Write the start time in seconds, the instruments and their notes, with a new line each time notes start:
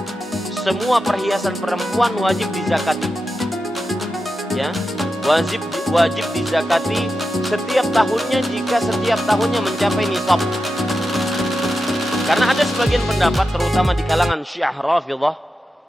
Already playing: analog synth bass G#1, ambient pad F#3 G#3 B3 D#4 A#5, grand piano B4
0.08 synth pluck G#3, clap, closed hi-hat, shaker
0.20 synth pluck F#4, open hi-hat, shaker
0.32 synth stab G#2 F#3 G#3 B3 D#4 F#4, synth pluck D#5, open hi-hat
0.45 synth pluck F#4, closed hi-hat, shaker
0.57 synth pluck D#5, closed hi-hat, shaker
0.70 synth stab G#2 F#3 G#3 B3 D#4 F#4, synth pluck G#4, shaker
0.81 clap, open hi-hat
0.94 closed hi-hat, shaker
1.06 analog synth bass G#1, synth stab G#2 F#3 G#3 B3 D#4 F#4, synth pluck G#4, grand piano B4, clap, closed hi-hat, shaker
1.19 closed hi-hat, shaker
1.31 synth pluck D#5, open hi-hat
1.43 synth stab G#2 F#3 G#3 B3 D#4 F#4, closed hi-hat, shaker
1.55 closed hi-hat, shaker
1.68 synth pluck G#4, closed hi-hat, shaker
1.80 grand piano B4, synth pluck C#5, clap, open hi-hat
1.93 synth stab G#2 F#3 G#3 B3 D#4 F#4, synth pluck G#4, closed hi-hat, shaker
2.04 synth pluck G#5, clap, closed hi-hat, shaker
2.17 synth pluck F#4, shaker
2.29 synth stab G#2 F#3 G#3 B3 D#4 F#4, synth pluck G#4, open hi-hat
2.42 synth pluck G#4, clap, closed hi-hat, shaker
2.53 synth pluck F#4, grand piano G#4, closed hi-hat, shaker
2.66 synth stab G#2 F#3 G#3 B3 D#4 F#4, synth pluck G#4, shaker
2.78 synth pluck C#5, clap, open hi-hat
2.91 closed hi-hat, shaker
3.03 analog synth bass G#1, synth stab G#2 F#3 G#3 B3 D#4 F#4, synth pluck G#5, clap, closed hi-hat, shaker
3.16 synth pluck F#4, closed hi-hat, shaker
3.27 synth pluck G#5, open hi-hat
3.40 synth stab G#2 F#3 G#3 B3 D#4 F#4, synth pluck B4, clap, closed hi-hat, shaker
3.52 grand piano F4, closed hi-hat, shaker
3.65 synth pluck G#4, closed hi-hat, shaker
3.76 synth pluck C#5, clap, open hi-hat
3.89 synth stab G#2 F#3 G#3 B3 D#4 F#4, synth pluck G#4, closed hi-hat, shaker
4.01 synth pluck G#3, clap, closed hi-hat, shaker
4.14 synth pluck F#4, open hi-hat, shaker
4.26 synth pluck D#5, open hi-hat
4.39 synth pluck G#4, closed hi-hat, shaker
4.50 synth stab G#2 F#3 G#3 B3 D#4 G#4, synth pluck D#4, closed hi-hat, shaker
4.63 synth pluck G#4, shaker
4.75 synth stab G#2 F#3 G#3 B3 D#4 A#4, clap, open hi-hat
4.88 synth pluck A#4, closed hi-hat, shaker
4.99 analog synth bass G#1, synth stab G#2 F#3 B3 C#4 D#4 F#4, ambient pad B3 C#4, synth pluck G#4, grand piano C#5, clap, closed hi-hat, riser, shaker
5.12 closed hi-hat, shaker
5.24 synth pluck D#5, clap, open hi-hat
5.37 synth stab G#2 F#3 B3 C#4 D#4 F#4, closed hi-hat, shaker
5.49 clap, closed hi-hat, shaker
5.61 synth pluck G#4, closed hi-hat, shaker
5.73 grand piano C#5, synth pluck C#5, clap, open hi-hat
5.86 synth stab G#2 F#3 B3 C#4 D#4 F#4, synth pluck G#4, closed hi-hat, shaker
5.98 synth stab G#2 F#3 B3 C#4 D#4 F#4, synth pluck G#4, grand piano C#5, clap, closed hi-hat, shaker
6.11 shaker
6.22 synth pluck D#5, clap, open hi-hat
6.35 synth stab G#2 F#3 B3 C#4 D#4 F#4, closed hi-hat, shaker
6.47 clap, closed hi-hat, shaker
6.60 synth pluck G#4, shaker
6.71 grand piano C#5, synth pluck C#5, clap, open hi-hat
6.84 synth stab G#2 F#3 B3 C#4 D#4 F#4, synth pluck G#4, closed hi-hat, shaker
6.96 analog synth bass G#1, synth stab G#2 F#3 B3 C#4 D#4 F#4, synth pluck G#4, grand piano C#5, clap, closed hi-hat, shaker
7.09 closed hi-hat, shaker
7.21 synth pluck D#5, clap, open hi-hat
7.34 synth stab G#2 F#3 B3 C#4 D#4 F#4, closed hi-hat, shaker
7.45 clap, closed hi-hat, shaker
7.58 synth pluck G#4, closed hi-hat, shaker
7.70 synth pluck C#5, grand piano C#5, clap, open hi-hat
7.83 synth stab G#2 F#3 B3 C#4 D#4 F#4, synth pluck G#4, closed hi-hat, shaker
7.94 synth stab G#2 F#3 B3 C#4 D#4 F#4, synth pluck G#4, grand piano C#5, clap, closed hi-hat, shaker
8.07 open hi-hat, shaker
8.19 synth pluck D#5, clap, open hi-hat
8.32 synth stab G#2 F#3 B3 C#4 D#4 F#4, closed hi-hat, shaker
8.44 clap, closed hi-hat, shaker
8.57 synth pluck G#4, shaker
8.68 grand piano C#5, synth pluck C#5, clap, open hi-hat
8.81 synth stab G#2 F#3 B3 C#4 D#4 F#4, synth pluck G#4, closed hi-hat, shaker
8.93 analog synth bass G#1, synth stab G#2 F#3 B3 C#4 D#4 F#4, synth pluck G#4, grand piano C#5, clap, closed hi-hat, shaker
9.06 clap, closed hi-hat, shaker
9.17 synth pluck D#5, clap, open hi-hat
9.30 synth stab G#2 F#3 B3 C#4 D#4 F#4, clap, closed hi-hat, shaker
9.42 synth stab G#2 F#3 B3 C#4 D#4 F#4, synth pluck G#4, grand piano C#5, clap, closed hi-hat, shaker
9.55 clap, closed hi-hat, shaker
9.67 synth pluck D#5, clap, open hi-hat
9.79 synth stab G#2 F#3 B3 C#4 D#4 F#4, clap, closed hi-hat, shaker
9.91 synth stab G#2 F#3 B3 C#4 D#4 F#4, synth pluck G#4, grand piano C#5, clap, closed hi-hat, shaker
10.04 clap, shaker
10.16 synth pluck D#5, clap, open hi-hat
10.29 synth stab G#2 F#3 B3 C#4 D#4 F#4, clap, closed hi-hat, shaker
10.40 synth stab G#2 F#3 B3 C#4 D#4 F#4, synth pluck G#4, grand piano C#5, clap, closed hi-hat, shaker
10.53 clap, shaker
10.65 synth pluck D#5, clap, open hi-hat
10.78 synth stab G#2 F#3 B3 C#4 D#4 F#4, clap, closed hi-hat, shaker
10.89 analog synth bass G#1, synth stab G#2 F#3 B3 C#4 D#4 F#4, synth pluck G#4, grand piano C#5, clap, closed hi-hat, shaker
10.96 clap
11.02 clap, closed hi-hat, shaker
11.08 clap
11.14 synth stab G#2 F#3 B3 C#4 D#4 F#4, synth pluck G#4, grand piano C#5, clap, open hi-hat
11.21 clap
11.27 clap, closed hi-hat, shaker
11.33 clap
11.39 synth stab G#2 F#3 B3 C#4 D#4 F#4, synth pluck G#4, grand piano C#5, clap, closed hi-hat, shaker
11.45 clap
11.52 clap, closed hi-hat, shaker
11.57 clap
11.63 synth stab G#2 F#3 B3 C#4 D#4 F#4, synth pluck G#4, grand piano C#5, clap, open hi-hat
11.70 clap
11.76 clap, closed hi-hat, shaker
11.82 clap
11.88 synth stab G#2 F#3 B3 C#4 D#4 F#4, synth pluck G#4, grand piano C#5, clap, closed hi-hat, shaker
11.94 clap
12.01 clap, open hi-hat, shaker
12.07 clap
12.12 synth stab G#2 F#3 B3 C#4 D#4 F#4, synth pluck G#4, grand piano C#5, clap, open hi-hat
12.19 clap
12.25 clap, closed hi-hat, shaker
12.31 clap
12.37 synth stab G#2 F#3 B3 C#4 D#4 F#4, synth pluck G#4, grand piano C#5, clap, closed hi-hat, shaker
12.44 clap
12.50 clap, shaker
12.56 clap
12.62 synth stab G#2 F#3 B3 C#4 D#4 F#4, synth pluck G#4, grand piano C#5, clap, open hi-hat
12.68 clap
12.75 clap, closed hi-hat, shaker
12.80 clap
12.86 analog synth bass G#1, synth stab G#2 F#3 G#3 B3 D#4 F#4, ambient pad F#3 G#3 B3 D#4 A#5, grand piano G#4, synth pluck G#4 G#5, kick, closed hi-hat, crash, shaker
13.00 shaker
13.11 synth pluck D#5 D#6, open hi-hat
13.24 synth stab G#2 F#3 G#3 B3 D#4 F#4, closed hi-hat, shaker
13.35 kick, clap, closed hi-hat, shaker
13.48 synth pluck G#4 G#5, shaker
13.60 grand piano G#4, synth pluck C#5 C#6, open hi-hat
13.73 synth stab G#2 F#3 G#3 B3 D#4 F#4, synth pluck G#4 G#5, closed hi-hat, shaker
13.85 synth pluck G#5 G#6, kick, closed hi-hat, shaker
13.98 synth pluck F#4 F#5, closed hi-hat, shaker
14.09 synth pluck G#4 G#5, open hi-hat
14.22 synth pluck G#4 G#5, closed hi-hat, shaker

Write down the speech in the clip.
Semua perhiasan perempuan wajib dizakati. Ya, wajib wajib dizakati setiap tahunnya jika setiap tahunnya mencapai nisab. Karena ada sebagian pendapat terutama di kalangan Syiah Rafidhah